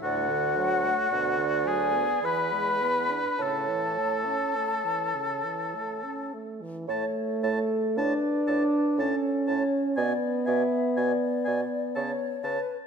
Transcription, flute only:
\new Staff \with { instrumentName = "Flute" } { \time 3/4 \key a \major \tempo 4 = 55 fis''4. gis''8 b''4 | a''2~ a''8 r8 | cis''8 a'8 b'4 a'8 cis''8 | d''8 e''8 d''4 cis''8 b'8 | }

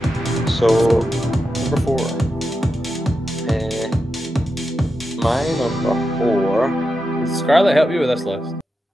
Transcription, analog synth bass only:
\new Staff \with { instrumentName = "Analog synth bass" } { \clef bass \time 4/4 \key e \minor \tempo 4 = 139 r16 e,,16 e,,16 e,,16 r16 e,,16 e,,16 e,,16 r16 e,,16 e,,16 e,,16 r16 e,,16 d,,16 fis,,16 | r1 | r1 | r1 |
r1 | }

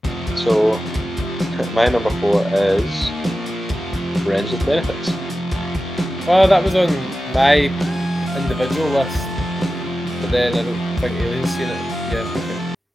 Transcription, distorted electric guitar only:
\new Staff \with { instrumentName = "Distorted electric guitar" } { \clef bass \time 4/4 \key f \major \tempo 4 = 132 <f, c f>8 <f, c f>8 <f, c f>8 <f, c f>8 <f, c f>8 <f, c f>8 <f, c f>8 <f, c f>8 | <f, c f>8 <f, c f>8 <f, c f>8 <f, c f>8 <ees bes ees'>8 <ees bes ees'>8 <bes, f bes>8 <bes, f bes>8 | <f, c f>8 <f, c f>8 <f, c f>8 <f, c f>8 <f, c f>8 <f, c f>8 <f, c f>8 <f, c f>8 | <f, c f>8 <f, c f>8 <f, c f>8 <f, c f>8 <ees bes ees'>8 <ees bes ees'>8 <c g c'>8 <c g c'>8 |
<f, c f>8 <c f>8 <f, c f>8 <c f>8 <f, c f>4 <f, c f>8 <c f>8 | <f, c f>8 <c f>8 <f, c f>8 <c f>8 <f, c f>4 <f, c f>8 <c f>8 | <f, c f>8 <c f>8 <f, c f>8 <c f>8 <f, c f>4 <f, c f>8 <c f>8 | }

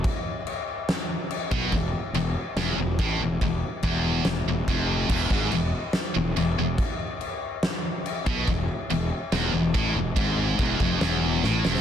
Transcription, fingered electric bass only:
\new Staff \with { instrumentName = "Fingered electric bass" } { \clef bass \time 4/4 \tempo 4 = 142 r2. r8 b,,8 | e,,8 r8 e,,8 r8 e,,8 e,,8 a,,8 e,,8 | e,,8 r8 e,,4 e,,8 e,,8 f,,4 | e,,8 gis,,8 e,,8 r4 e,,8 e,,8 e,,8 |
r2. r8 b,,8 | e,,8 r8 e,,8 r8 e,,8 e,,8 a,,8 e,,8 | gis,,4 e,,8 f,,8 e,,4 a,,8 e,,8 | }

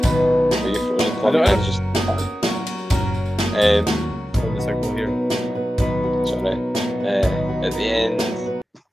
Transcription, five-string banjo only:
\new Staff \with { instrumentName = "Five-string banjo" } { \time 3/4 \key b \major \tempo 4 = 125 b'4 gis'4 fis'4 | ais'4 gis'4 fis'4 | ais'4 gis'4 fis'4 | r2. |
r2. | r2. | }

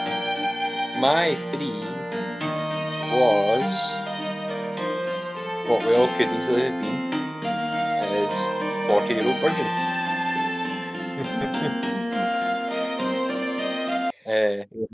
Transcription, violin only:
\new Staff \with { instrumentName = "Violin" } { \time 4/4 \key bes \major \tempo 4 = 102 g''2~ g''8 r4. | ees''4 g''4 f''8. ees''8. d''8 | c''4 a'4 a'4 r4 | r8 f''4 ees''8 c''8 d''8 ees''8 g''8 |
a''2. r4 | r8 f''4 ees''8 c''8 d''8 ees''8 f''8 | }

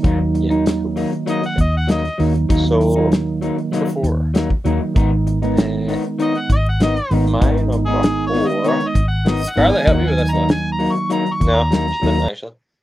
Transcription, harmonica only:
\new Staff \with { instrumentName = "Harmonica" } { \time 4/4 \key ees \minor \tempo 4 = 98 r2 ees''16 ges''16 ees''16 ges''16 ees''8 r8 | r1 | r2 ees''16 ges''16 ees''16 ges''16 ees''8 r8 | \tuplet 3/2 { r4 aes'8~ aes'8 des''8 ees''8 des''8 ees''8 ges''8 ees''8 ges''8 aes''8 } |
\tuplet 3/2 { ges''8 aes''8 bes''8 aes''8 bes''8 des'''8 bes''8 des'''8 bes''8~ } bes''4 | }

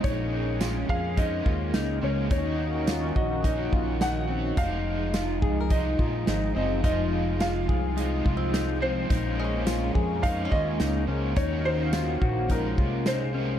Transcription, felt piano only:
\new Staff \with { instrumentName = "Felt piano" } { \time 4/4 \key bes \minor \tempo 4 = 106 des''4 r8 f''8 ees''4. des''8 | des''4 r8 ees''8 ees''4 ges''4 | f''2 ees''4. ees''8 | ees''4 f''2 r8 c''8~ |
c''4. r8 f''8 ees''4 r8 | des''8 c''4. bes'4 c''4 | }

